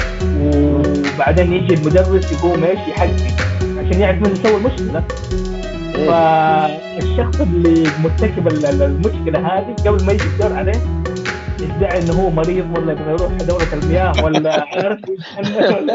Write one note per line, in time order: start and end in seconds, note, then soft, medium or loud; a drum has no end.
0.00 0.19 E1 loud
0.00 0.18 F#3 medium
0.00 0.17 F#4 medium
0.00 0.19 E5 medium
0.20 0.41 D#2 loud
0.20 0.51 F#3 medium
0.20 0.50 F#4 loud
0.20 closed hi-hat medium
0.42 0.93 D#2 loud
0.52 0.62 D#4 medium
0.52 0.62 D#5 medium
0.52 closed hi-hat medium
0.63 0.83 E3 medium
0.63 0.82 E4 medium
0.84 1.04 F#3 medium
0.84 1.03 F#4 medium
0.84 cross-stick medium
0.84 closed hi-hat medium
0.95 closed hi-hat medium
1.06 1.36 G#3 medium
1.06 1.35 G#4 medium
1.06 clap loud
1.27 1.50 D#2 loud
1.37 1.47 F#3 medium
1.37 1.47 F#4 medium
1.37 closed hi-hat medium
1.48 1.58 D#3 loud
1.48 1.89 G#3 medium
1.48 1.88 G#4 medium
1.59 1.82 A#2 loud
1.69 cross-stick medium
1.69 closed hi-hat medium
1.76 1.90 D#3 loud
1.76 closed hi-hat medium
1.83 closed hi-hat medium
1.90 2.52 D#2 loud
1.90 2.21 F#3 medium
1.90 2.20 F#4 loud
1.90 closed hi-hat medium
1.98 closed hi-hat soft
2.05 closed hi-hat soft
2.12 2.72 C#5 medium
2.22 2.32 D#4 medium
2.22 2.33 D#5 medium
2.22 closed hi-hat medium
2.28 closed hi-hat medium
2.33 2.53 E3 medium
2.33 2.52 E4 medium
2.33 closed hi-hat medium
2.38 closed hi-hat medium
2.54 2.74 F#3 medium
2.54 2.74 F#4 medium
2.54 cross-stick medium
2.76 3.06 G#3 medium
2.76 3.06 G#4 loud
2.76 3.57 D#5 medium
2.97 3.07 D#2 loud
2.97 closed hi-hat medium
3.08 3.28 D#2 loud
3.08 3.58 F#3 medium
3.08 3.58 F#4 medium
3.18 closed hi-hat medium
3.29 3.39 D#2 loud
3.29 closed hi-hat medium
3.39 3.60 F#2 loud
3.39 cross-stick loud
3.39 clap loud
3.39 closed hi-hat medium
3.61 3.81 B1 loud
3.61 3.91 F#3 medium
3.61 3.91 F#4 loud
3.61 closed hi-hat medium
3.82 4.26 D#2 loud
3.93 4.03 D#4 medium
3.93 4.03 D#5 medium
3.93 closed hi-hat medium
4.04 4.23 E3 medium
4.04 4.23 E4 medium
4.25 4.47 B2 loud
4.25 4.44 F#3 medium
4.25 4.44 F#4 medium
4.25 cross-stick medium
4.25 closed hi-hat medium
4.36 closed hi-hat medium
4.46 4.66 D#2 loud
4.46 4.76 G#3 medium
4.46 4.76 G#4 medium
4.46 clap loud
4.67 4.90 B1 loud
4.78 4.88 F#3 medium
4.78 4.87 F#4 medium
4.78 closed hi-hat medium
4.88 4.99 B2 loud
4.88 5.29 G#3 medium
4.88 5.28 G#4 medium
4.99 5.22 B1 loud
5.10 cross-stick medium
5.10 closed hi-hat medium
5.17 5.31 B2 loud
5.17 closed hi-hat medium
5.24 closed hi-hat medium
5.31 6.13 E1 loud
5.31 5.61 F#3 medium
5.31 5.61 F#4 loud
5.31 closed hi-hat medium
5.38 closed hi-hat medium
5.45 closed hi-hat soft
5.52 6.54 E5 loud
5.63 5.73 D#4 medium
5.63 5.73 D#5 medium
5.63 closed hi-hat medium
5.74 5.93 E3 medium
5.74 5.93 E4 medium
5.95 6.15 F#3 medium
5.95 6.14 F#4 medium
5.95 cross-stick medium
6.16 6.46 G#3 medium
6.16 6.46 G#4 medium
6.48 6.98 F#3 medium
6.48 6.98 F#4 medium
6.59 6.79 D#5 medium
6.80 7.00 E5 medium
7.01 7.22 D#2 loud
7.01 7.32 F#3 medium
7.01 7.31 F#4 loud
7.01 closed hi-hat medium
7.22 7.74 D#2 loud
7.33 7.43 D#4 medium
7.33 7.43 D#5 medium
7.33 closed hi-hat medium
7.44 7.64 E3 medium
7.44 7.63 E4 medium
7.65 7.85 F#3 medium
7.65 7.84 F#4 medium
7.65 cross-stick medium
7.65 closed hi-hat medium
7.76 closed hi-hat medium
7.86 8.17 G#3 medium
7.86 8.16 G#4 medium
7.86 clap loud
8.08 8.30 D#2 loud
8.18 8.29 F#3 medium
8.18 8.28 F#4 medium
8.18 closed hi-hat medium
8.29 8.39 D#3 loud
8.29 8.69 G#3 medium
8.29 8.69 G#4 medium
8.39 8.62 A#2 loud
8.50 cross-stick medium
8.50 closed hi-hat soft
8.55 closed hi-hat medium
8.61 8.71 D#3 loud
8.61 closed hi-hat medium
8.66 closed hi-hat medium
8.71 9.33 D#2 loud
8.71 9.02 F#3 medium
8.71 9.01 F#4 loud
8.71 closed hi-hat medium
9.03 9.13 D#4 medium
9.03 9.14 D#5 medium
9.03 closed hi-hat medium
9.14 9.34 E3 medium
9.14 9.33 E4 medium
9.35 9.55 F#3 medium
9.35 9.55 F#4 medium
9.35 cross-stick medium
9.57 9.87 G#3 medium
9.57 9.87 G#4 loud
9.78 9.88 D#2 loud
9.78 closed hi-hat medium
9.88 10.09 D#2 loud
9.88 10.39 F#3 medium
9.88 10.39 F#4 medium
9.99 closed hi-hat medium
10.10 10.20 D#2 loud
10.10 closed hi-hat medium
10.20 10.41 F#2 loud
10.20 cross-stick medium
10.20 clap loud
10.20 closed hi-hat medium
10.42 10.62 B1 loud
10.42 10.72 F#3 medium
10.42 10.72 F#4 loud
10.42 closed hi-hat medium
10.63 11.07 D#2 loud
10.74 10.83 D#4 medium
10.74 10.84 D#5 medium
10.74 closed hi-hat medium
10.85 11.04 E3 medium
10.85 11.04 E4 medium
11.05 11.28 B2 loud
11.05 11.25 F#3 medium
11.05 11.25 F#4 medium
11.05 cross-stick medium
11.05 closed hi-hat medium
11.16 closed hi-hat medium
11.27 11.47 D#2 loud
11.27 11.57 G#3 medium
11.27 11.57 G#4 medium
11.27 clap loud
11.48 11.71 B1 loud
11.59 11.69 F#3 medium
11.59 11.68 F#4 medium
11.59 closed hi-hat medium
11.69 11.79 B2 loud
11.69 12.10 G#3 medium
11.69 12.09 G#4 medium
11.80 12.03 B1 loud
11.91 cross-stick medium
11.91 closed hi-hat soft
11.96 closed hi-hat medium
12.01 12.11 B2 loud
12.01 closed hi-hat medium
12.07 closed hi-hat medium
12.12 13.14 E1 loud
12.12 12.42 F#3 medium
12.12 12.42 F#4 medium
12.12 closed hi-hat medium
12.44 12.53 D#4 medium
12.44 12.54 D#5 medium
12.44 closed hi-hat medium
12.55 12.74 E3 medium
12.55 12.74 E4 medium
12.76 12.95 F#3 medium
12.76 12.95 F#4 medium
12.76 cross-stick medium
12.97 13.27 G#3 medium
12.97 13.27 G#4 medium
13.18 13.28 E1 loud
13.18 closed hi-hat medium
13.29 13.49 E1 loud
13.29 13.79 F#3 medium
13.29 13.79 F#4 medium
13.39 closed hi-hat medium
13.50 13.60 B1 loud
13.50 closed hi-hat medium
13.61 13.81 E1 loud
13.61 cross-stick medium
13.61 clap loud
13.61 closed hi-hat medium
13.82 14.03 D#2 loud
13.82 14.12 F#3 medium
13.82 14.12 F#4 loud
13.82 closed hi-hat medium
14.03 14.28 D#2 loud
14.14 14.24 D#4 medium
14.14 14.24 D#5 medium
14.14 closed hi-hat medium
14.24 14.28 E3 medium
14.24 14.28 E4 medium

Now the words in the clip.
وبعدين يجي المدرس يقوم إيش يحقق عشان يعرف من يسوي المشكلة إيه. فالشخص اللي مرتكب ال- ال- المشكلة هذه قبل ما يجي الدور عليه ادعي إنه هو مريض ولا يبغى يروح دورة المياه ولا عارف